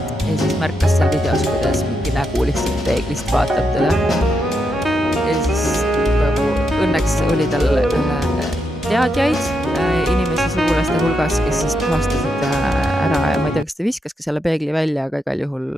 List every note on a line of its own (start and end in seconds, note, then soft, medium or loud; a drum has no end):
0.00 0.19 B2 medium
0.00 0.17 F#5 medium
0.20 0.49 G#2 medium
0.20 hi-hat pedal medium
0.20 ride medium
0.38 0.50 D#3 medium
0.38 0.50 G#3 medium
0.38 0.50 C#4 medium
0.38 0.51 F#4 medium
0.38 snare medium
0.38 ride medium
0.50 0.80 F#2 medium
0.50 ride medium
0.80 1.11 F2 loud
0.80 1.01 G#5 medium
0.80 hi-hat pedal medium
0.80 ride medium
0.85 1.02 G#4 medium
0.85 1.01 C#5 medium
0.85 1.01 D#5 medium
1.01 1.30 F#4 medium
1.01 1.30 C#5 medium
1.01 1.30 D#5 medium
1.01 1.30 F#5 loud
1.12 1.41 D#2 medium
1.12 ride medium
1.23 snare soft
1.31 1.42 D#3 medium
1.31 1.42 G#3 medium
1.31 1.42 C#4 medium
1.31 1.43 F#4 medium
1.31 1.44 G4 medium
1.31 1.43 G5 loud
1.31 snare soft
1.42 1.72 B1 loud
1.42 hi-hat pedal medium
1.42 ride medium
1.46 1.91 G#4 medium
1.46 1.91 C#5 medium
1.46 1.92 D#5 medium
1.46 1.91 G#5 medium
1.63 1.73 C#3 medium
1.63 1.73 F#3 medium
1.63 1.74 B3 medium
1.63 1.74 F4 medium
1.63 ride medium
1.72 2.03 G#1 medium
1.72 ride medium
2.03 2.22 A#1 medium
2.03 hi-hat pedal medium
2.03 ride medium
2.24 ride medium
2.35 2.65 B1 medium
2.35 ride medium
2.54 2.95 F#3 medium
2.54 2.95 B3 medium
2.54 2.95 F4 medium
2.54 2.96 A#4 medium
2.54 snare medium
2.66 2.96 C#2 loud
2.66 hi-hat pedal medium
2.66 ride medium
2.77 snare soft
2.85 snare medium
2.85 ride medium
2.96 3.27 G#1 medium
2.96 ride medium
3.16 snare soft
3.27 3.46 A#1 medium
3.27 3.30 G5 medium
3.27 hi-hat pedal medium
3.27 ride medium
3.32 3.49 G#4 medium
3.32 3.48 C#5 medium
3.32 3.49 D#5 medium
3.32 3.49 G#5 medium
3.47 3.77 F#4 medium
3.47 3.77 C#5 medium
3.47 3.78 D#5 medium
3.47 3.77 F#5 loud
3.47 muted upright bass stroke soft
3.47 ride medium
3.57 3.76 B1 loud
3.57 mid tom medium
3.78 3.89 D#3 medium
3.78 3.89 G#3 medium
3.78 3.89 C#4 medium
3.78 3.90 F#4 loud
3.78 3.91 G4 medium
3.78 3.91 G5 loud
3.78 muted upright bass stroke soft
3.78 mid tom medium
3.89 4.19 D#2 loud
3.89 4.19 G#3 medium
3.89 floor tom medium
3.89 hi-hat pedal medium
3.94 4.09 G#4 medium
3.94 4.16 C#5 medium
3.94 4.16 D#5 medium
3.94 4.15 G#5 medium
4.08 4.19 F3 medium
4.08 4.20 A#3 medium
4.08 4.20 D#4 medium
4.08 4.20 G#4 medium
4.08 snare medium
4.21 4.39 C#2 medium
4.21 4.44 A#3 medium
4.21 kick medium
4.21 crash medium
4.39 4.75 B3 medium
4.39 muted upright bass stroke soft
4.51 4.81 G#2 medium
4.51 hi-hat pedal soft
4.51 ride medium
4.73 4.84 C#4 medium
4.81 5.12 F#2 medium
4.81 5.13 D#4 medium
4.81 ride medium
5.02 5.42 F#3 medium
5.02 5.43 B3 medium
5.02 5.43 F4 medium
5.02 5.43 A#4 medium
5.12 5.43 D#2 medium
5.12 5.43 A#3 medium
5.12 hi-hat pedal medium
5.12 ride medium
5.32 snare soft
5.44 5.74 C#2 medium
5.44 ride medium
5.48 6.39 G#3 medium
5.63 5.74 D#3 medium
5.63 5.74 G#3 medium
5.63 5.75 C#4 medium
5.63 5.75 F#4 medium
5.63 snare soft
5.74 6.05 B1 medium
5.74 hi-hat pedal medium
5.74 ride medium
5.94 6.05 D#3 medium
5.94 6.05 G#3 medium
5.94 6.06 C#4 medium
5.94 6.06 F#4 medium
5.94 ride soft
6.05 6.36 A#1 medium
6.05 ride soft
6.36 6.67 G#1 medium
6.36 6.68 C#4 medium
6.36 hi-hat pedal medium
6.36 ride medium
6.56 kick soft
6.56 ride soft
6.68 6.98 F#1 medium
6.68 6.93 D#4 medium
6.68 ride medium
6.87 6.98 D#3 medium
6.87 6.98 G#3 medium
6.87 6.98 C#4 medium
6.87 6.99 F#4 medium
6.95 7.03 C4 medium
6.95 hi-hat pedal medium
6.95 ride medium
6.99 7.29 G#1 medium
6.99 7.35 C#4 medium
7.17 7.28 D#3 medium
7.17 7.28 G#3 medium
7.17 7.29 C#4 medium
7.17 7.29 F4 medium
7.17 ride soft
7.29 7.60 A#1 medium
7.29 ride medium
7.33 7.67 F#3 medium
7.40 snare soft
7.50 snare soft
7.60 7.90 B1 medium
7.60 hi-hat pedal medium
7.60 ride medium
7.66 7.82 G#3 medium
7.83 8.39 B3 medium
7.90 8.21 C#2 medium
7.90 8.09 F3 medium
7.90 8.09 A#3 medium
7.90 8.09 D#4 medium
7.90 8.09 G#4 medium
7.90 ride medium
8.21 8.51 E2 medium
8.21 8.39 F#3 medium
8.21 8.40 B3 medium
8.21 8.40 F4 medium
8.21 8.40 A#4 medium
8.21 hi-hat pedal soft
8.21 ride medium
8.41 snare soft
8.41 ride soft
8.52 8.82 D#2 medium
8.52 ride medium
8.83 9.13 F2 medium
8.83 9.15 A#3 medium
8.83 hi-hat pedal medium
8.83 ride medium
9.02 ride soft
9.14 9.44 F#2 medium
9.14 9.35 B3 medium
9.14 ride medium
9.33 9.66 C#4 medium
9.33 snare medium
9.33 ride medium
9.45 9.75 D#2 medium
9.45 hi-hat pedal medium
9.63 10.04 D#3 medium
9.63 10.04 G#3 medium
9.63 10.05 C#4 medium
9.63 9.80 D#4 medium
9.63 10.05 F#4 medium
9.63 ride soft
9.75 9.85 C#2 medium
9.75 10.06 F#4 medium
9.75 ride medium
9.85 9.95 B1 medium
9.96 10.06 G#1 medium
10.06 10.18 B1 medium
10.06 10.35 B3 medium
10.06 hi-hat pedal medium
10.06 ride medium
10.16 10.27 G#1 soft
10.25 10.37 F#1 medium
10.25 ride soft
10.36 10.67 G#1 medium
10.36 10.46 C#4 medium
10.36 ride medium
10.57 10.89 D#4 loud
10.68 10.79 A#1 medium
10.68 hi-hat pedal medium
10.68 ride medium
10.79 10.89 G#1 medium
10.87 10.99 F#1 medium
10.87 10.98 F3 medium
10.87 10.98 A#3 medium
10.87 10.99 D#4 medium
10.87 11.02 F4 medium
10.87 10.99 G#4 medium
10.87 ride soft
10.99 11.30 B1 medium
10.99 11.30 F#4 medium
10.99 ride medium
11.30 11.41 A#1 medium
11.30 11.63 G#3 medium
11.30 hi-hat pedal medium
11.30 ride medium
11.41 11.49 G#1 soft
11.49 11.60 F#1 medium
11.49 11.59 D#3 medium
11.49 11.60 G#3 medium
11.49 11.60 C#4 medium
11.49 11.60 D#4 medium
11.60 11.91 G#1 medium
11.60 11.80 A#3 medium
11.60 ride medium
11.80 12.27 B3 medium
11.80 snare soft
11.80 ride medium
11.91 12.22 F#1 medium
11.91 hi-hat pedal medium
12.10 12.51 D#3 medium
12.10 12.52 G#3 soft
12.10 12.52 C#4 medium
12.10 12.52 F#4 medium
12.10 snare soft
12.10 ride medium
12.23 12.41 G#1 medium
12.23 13.63 C#4 medium
12.41 muted upright bass stroke soft
12.41 snare soft
12.52 12.83 B1 medium
12.52 hi-hat pedal medium
12.52 ride medium
12.72 kick soft
12.72 ride soft
12.83 13.14 F#2 medium
12.83 ride medium
13.03 13.13 D#3 medium
13.03 13.14 G#3 medium
13.03 13.14 C#4 medium
13.03 13.15 F#4 medium
13.14 13.45 D#2 medium
13.14 hi-hat pedal medium
13.14 ride medium
13.34 13.63 D#3 medium
13.34 13.63 G#3 medium
13.34 13.63 C#4 medium
13.34 13.63 F4 medium
13.34 ride soft
13.46 13.63 A#2 medium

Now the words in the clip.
ja siis märkas seal videos, kuidas mingi nägu lihtsalt peeglist vaatab teda. ja siis nagu õnneks oli tal äh, teadjaid äh, inimesi sugulaste hulgas, kes siis puhastasid äh, ära ja ma ei tea, kas ta viskas ka selle peegli välja, aga igal juhul